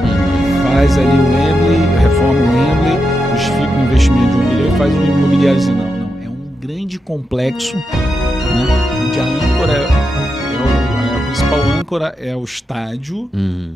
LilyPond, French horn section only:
\new Staff \with { instrumentName = "French horn section" } { \time 4/4 \key des \mixolydian \tempo 4 = 122 des'2 aes'4. f'8 | aes'4 \tuplet 3/2 { bes'8 aes'8 ges'8 } aes'4 aes4 | des'4 \tuplet 3/2 { ees'8 f'8 ees'8 } des'2 | r2. bes4 |
dis'4 \tuplet 3/2 { f'8 fis'8 f'8 } dis'4 f'4 | ees'4 \tuplet 3/2 { des'8 ces'8 bes8 } ces'4 des'4 | }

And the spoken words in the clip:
Uhum. Faz ali o Wembley, reforma o Wembley, justifica o investimento de um bilhão e faz um imobiliáriozinho. Não, não. É um grande complexo, né? Onde a âncora é o, a principal âncora é o estádio, Uhum.